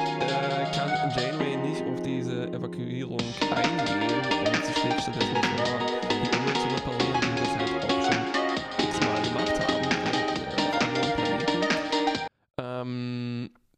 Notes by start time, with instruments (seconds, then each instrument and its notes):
Already playing: clean electric guitar D#3 C#4 F4 F#4 A#4, analog synth pad F#3 C#4 G#4 F5 A#5, violin section A#4 C#5 F5, digital synth lead G#5
0.06 tambourine
0.20 digital synth lead G#5, tambourine
0.28 digital synth lead G#5, tambourine
0.34 analog synth pad D#5
0.43 tambourine
0.50 tambourine
0.65 tambourine
0.73 tambourine
0.88 digital synth lead F#5, tambourine
0.95 tambourine
1.10 tambourine
1.18 digital synth lead D#5, tambourine
1.33 tambourine
1.40 clean electric guitar F3 C4 D#4 G4 G#4
3.19 fm bass C2, violin section G4 A#4 D5, kick, closed hi-hat, crash, tambourine
3.34 tambourine
3.41 fm bass G1, clean electric guitar D4 D#4 A#4, snare, open hi-hat, tambourine
3.56 clean electric guitar D4 D#4 A#4, digital synth lead F5, kick, tambourine
3.64 clean electric guitar D4 D#4 A#4, snare, closed hi-hat, tambourine
3.78 digital synth lead F5, closed hi-hat, tambourine
3.86 digital synth lead F5, kick, open hi-hat, tambourine
4.01 clean electric guitar D4 D#4 A#4, tambourine
4.09 closed hi-hat, tambourine
4.24 closed hi-hat, tambourine
4.31 fm bass F2, clean electric guitar D4 D#4 A#4, open hi-hat, tambourine
4.45 digital synth lead D#5, closed hi-hat, tambourine
4.54 snare, closed hi-hat, tambourine
4.68 tambourine
4.76 clean electric guitar D4 D#4 A#4, open hi-hat, tambourine
4.90 digital synth lead G5, closed hi-hat, tambourine
4.98 fm bass G#1, violin section B3 G#4, kick, closed hi-hat, tambourine
5.13 tambourine
5.20 fm bass G#2, clean electric guitar B3 F#4 A#4, snare, open hi-hat, tambourine
5.35 clean electric guitar B3 F#4 A#4, digital synth lead G#5, tambourine
5.43 clean electric guitar B3 F#4 A#4, snare, closed hi-hat, tambourine
5.58 digital synth lead D#5, closed hi-hat, tambourine
5.65 kick, open hi-hat, tambourine
5.80 clean electric guitar B3 F#4 A#4, tambourine
5.88 closed hi-hat, tambourine
6.02 fm bass B1, closed hi-hat, tambourine
6.10 fm bass G#2, clean electric guitar B3 F#4 A#4, snare, open hi-hat, tambourine
6.25 closed hi-hat, tambourine
6.32 snare, closed hi-hat, tambourine
6.47 snare, tambourine
6.55 fm bass G#1, clean electric guitar B3 F#4 A#4, open hi-hat, tambourine
6.70 closed hi-hat, tambourine
6.77 fm bass D#1, violin section C#4 F5, kick, closed hi-hat, tambourine
6.92 tambourine
7.00 fm bass D#2, clean electric guitar C#4 F4 F#4, snare, open hi-hat, tambourine
7.14 clean electric guitar C#4 F4 F#4, digital synth lead G#5, kick, tambourine
7.22 clean electric guitar C#4 F4 F#4, snare, closed hi-hat, tambourine
7.37 digital synth lead G#5, closed hi-hat, tambourine
7.44 digital synth lead G#5, kick, open hi-hat, tambourine
7.59 clean electric guitar C#4 F4 F#4, tambourine
7.67 closed hi-hat, tambourine
7.82 closed hi-hat, tambourine
7.89 fm bass G#1, clean electric guitar C#4 F4 F#4, open hi-hat, tambourine
8.04 digital synth lead F#5, closed hi-hat, tambourine
8.12 snare, closed hi-hat, tambourine
8.27 tambourine
8.34 clean electric guitar C#4 F4 F#4, digital synth lead D#5, open hi-hat, tambourine
8.49 closed hi-hat, tambourine
8.57 fm bass F1, violin section G#3 C4 D#4 G5, kick, closed hi-hat, tambourine
8.71 tambourine
8.79 fm bass F2, clean electric guitar D#4 G4 G#4, snare, open hi-hat, tambourine
8.94 clean electric guitar D#4 G4 G#4, tambourine
9.01 clean electric guitar D#4 G4 G#4, snare, closed hi-hat, tambourine
9.16 closed hi-hat, tambourine
9.24 kick, open hi-hat, tambourine
9.38 clean electric guitar D#4 G4 G#4, digital synth lead D#5, tambourine
9.46 digital synth lead D#5, closed hi-hat, tambourine
9.61 fm bass G#1, digital synth lead D#5, closed hi-hat, tambourine
9.68 fm bass F2, clean electric guitar D#4 G4 G#4, digital synth lead D#5, snare, open hi-hat, tambourine
9.83 digital synth lead D#5, closed hi-hat, tambourine
9.91 snare, closed hi-hat, tambourine
10.06 fm bass G#1, snare, tambourine
10.13 fm bass D#1, clean electric guitar D#4 G4 G#4, digital synth lead D#5, open hi-hat, tambourine
10.28 fm bass F2, digital synth lead D#5, closed hi-hat, tambourine
10.35 fm bass C2, violin section A#4 D5, kick, closed hi-hat, tambourine
10.50 tambourine
10.58 fm bass G1, clean electric guitar D4 D#4 A#4, snare, open hi-hat, tambourine
10.72 clean electric guitar D4 D#4 A#4, digital synth lead F5, kick, tambourine
10.80 clean electric guitar D4 D#4 A#4, snare, closed hi-hat, tambourine
10.95 digital synth lead F5, closed hi-hat, tambourine
11.02 digital synth lead F5, kick, open hi-hat, tambourine
11.17 clean electric guitar D4 D#4 A#4, tambourine
11.25 closed hi-hat, tambourine
11.40 closed hi-hat, tambourine
11.47 fm bass F2, clean electric guitar D4 D#4 A#4, open hi-hat, tambourine
11.62 digital synth lead D#5, closed hi-hat, tambourine
11.70 snare, closed hi-hat, tambourine
11.85 tambourine
11.92 clean electric guitar D4 D#4 A#4, open hi-hat, tambourine
12.07 digital synth lead G5, closed hi-hat, tambourine
12.15 fm bass G#1, violin section B3 G#4 A#4, kick, closed hi-hat, tambourine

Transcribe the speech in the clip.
äh, kann Janeway nicht auf diese Evakuierung eingehen und sie schlägt stattdessen vor, die Umwelt zu reparieren, wie wir das halt auch schon x-mal gemacht haben ne, äh, auf anderen Planeten. Ähm,